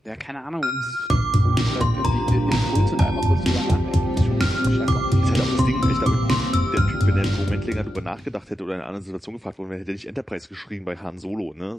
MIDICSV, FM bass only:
0, 0, Header, 1, 2, 480
1, 0, Start_track
1, 0, Tempo, 472441
1, 1118, Time_signature, 4, 2, 24, 8
1, 10260, End_track
2, 0, Start_track
2, 0, Title_t, "FM bass"
2, 0, Program_c, 0, 39
2, 1117, Note_on_c, 0, 34, 105
2, 1226, Note_off_c, 0, 34, 0
2, 1357, Note_on_c, 0, 34, 100
2, 1466, Note_off_c, 0, 34, 0
2, 1477, Note_on_c, 0, 34, 98
2, 1586, Note_off_c, 0, 34, 0
2, 1597, Note_on_c, 0, 34, 112
2, 1705, Note_off_c, 0, 34, 0
2, 1834, Note_on_c, 0, 46, 101
2, 1944, Note_off_c, 0, 46, 0
2, 2078, Note_on_c, 0, 34, 101
2, 2186, Note_off_c, 0, 34, 0
2, 2316, Note_on_c, 0, 34, 98
2, 2425, Note_off_c, 0, 34, 0
2, 2557, Note_on_c, 0, 34, 101
2, 2665, Note_off_c, 0, 34, 0
2, 2797, Note_on_c, 0, 31, 92
2, 2905, Note_off_c, 0, 31, 0
2, 3037, Note_on_c, 0, 29, 103
2, 3146, Note_off_c, 0, 29, 0
2, 3278, Note_on_c, 0, 29, 97
2, 3386, Note_off_c, 0, 29, 0
2, 3397, Note_on_c, 0, 29, 97
2, 3506, Note_off_c, 0, 29, 0
2, 3516, Note_on_c, 0, 29, 97
2, 3625, Note_off_c, 0, 29, 0
2, 3754, Note_on_c, 0, 41, 102
2, 3864, Note_off_c, 0, 41, 0
2, 3999, Note_on_c, 0, 29, 103
2, 4106, Note_off_c, 0, 29, 0
2, 4237, Note_on_c, 0, 29, 102
2, 4345, Note_off_c, 0, 29, 0
2, 4477, Note_on_c, 0, 29, 101
2, 4585, Note_off_c, 0, 29, 0
2, 4717, Note_on_c, 0, 34, 86
2, 4825, Note_off_c, 0, 34, 0
2, 4958, Note_on_c, 0, 36, 99
2, 5066, Note_off_c, 0, 36, 0
2, 5198, Note_on_c, 0, 36, 108
2, 5306, Note_off_c, 0, 36, 0
2, 5319, Note_on_c, 0, 36, 91
2, 5426, Note_off_c, 0, 36, 0
2, 5438, Note_on_c, 0, 36, 108
2, 5546, Note_off_c, 0, 36, 0
2, 5675, Note_on_c, 0, 48, 101
2, 5784, Note_off_c, 0, 48, 0
2, 5920, Note_on_c, 0, 36, 113
2, 6027, Note_off_c, 0, 36, 0
2, 6157, Note_on_c, 0, 36, 102
2, 6266, Note_off_c, 0, 36, 0
2, 6397, Note_on_c, 0, 36, 100
2, 6506, Note_off_c, 0, 36, 0
2, 6637, Note_on_c, 0, 29, 91
2, 6745, Note_off_c, 0, 29, 0
2, 6878, Note_on_c, 0, 31, 102
2, 6986, Note_off_c, 0, 31, 0
2, 7118, Note_on_c, 0, 31, 101
2, 7226, Note_off_c, 0, 31, 0
2, 7237, Note_on_c, 0, 31, 98
2, 7346, Note_off_c, 0, 31, 0
2, 7357, Note_on_c, 0, 31, 108
2, 7466, Note_off_c, 0, 31, 0
2, 7595, Note_on_c, 0, 43, 93
2, 7705, Note_off_c, 0, 43, 0
2, 7840, Note_on_c, 0, 31, 107
2, 7947, Note_off_c, 0, 31, 0
2, 8078, Note_on_c, 0, 31, 104
2, 8186, Note_off_c, 0, 31, 0
2, 8318, Note_on_c, 0, 31, 105
2, 8426, Note_off_c, 0, 31, 0
2, 8559, Note_on_c, 0, 29, 86
2, 8666, Note_off_c, 0, 29, 0
2, 10260, End_track
0, 0, End_of_file